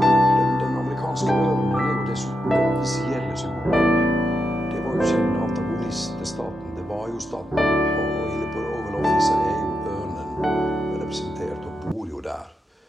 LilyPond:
\new Staff \with { instrumentName = "Grand piano" } { \time 9/8 \key d \mixolydian \tempo 4. = 46 << { r2 <g'' d''' e''' b'''>2~ <g'' d''' e''' b'''>8 | r1 r8 | r1 r8 | } \\ { <c, g d' e' b' a''>4. <c, g d' e' b' g''>4. <c, g d' e' b' e''>4. | <a,, g b e' a' d''>4. <a,, g b e' a' c''>2. | <d, fis d' e' a' d''>4. <d, fis d' e' a' a''>4. <d, fis d' e' a' fis''>4. | } >> }